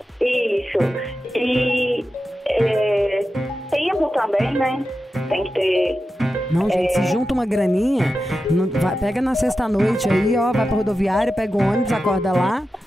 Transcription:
0.35 C#5
0.80 C3
0.95 C5
1.25 A#4
1.55 C3 C4
1.69 G#5
2.14 C#5
2.60 C3
2.75 C5
3.04 A#4
3.35 C3 C4
3.49 G#5
3.95 D#5
4.40 C3
4.55 C5
4.85 C5
5.15 C3 C4
5.30 G#5
5.75 D#5
6.20 C3
6.35 C5
6.65 C5
6.95 C3 C4
7.10 G#5
7.55 D#5
8.00 C3
8.15 C5
8.30 D#3
8.45 G#4
8.74 C3 C4
8.89 G5
9.34 D#5
9.79 C3
9.95 C5
10.10 D#3
10.24 G#4
10.54 C3 C4
10.69 G5
11.14 D#5
11.59 C3
11.74 C5 G5
11.89 D#3
12.04 G#4 C6
12.35 C3 C4

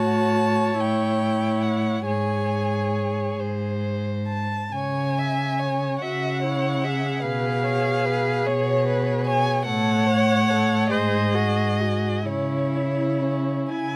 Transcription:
Already playing: A2 F#4 C#5 A5
0.79 A2 E4 G5
1.62 F#5
2.06 G#2 G#4 C#5 G#5
3.39 G#2 C5
4.28 A5
4.73 C#3 C#5 G#5
5.18 E5
5.59 C#5
6.00 C#3 F#4 E5 F#5
6.42 E4 C#5
6.84 G#4 E5
7.23 B2 B4 F5
7.64 C#5
8.05 B4
8.46 B2 C#5
8.88 B4
9.27 C#5 G#5
9.65 A2 A4 C#5 F#5
10.07 C#5
10.50 A4
10.90 G#2 G#4 C5 D#5
11.34 F#4 G#4
11.81 F#4 G#4
12.26 C#3 C#4 E4 C#5
12.77 E4
13.23 C#4
13.69 C#3 E4 G#5

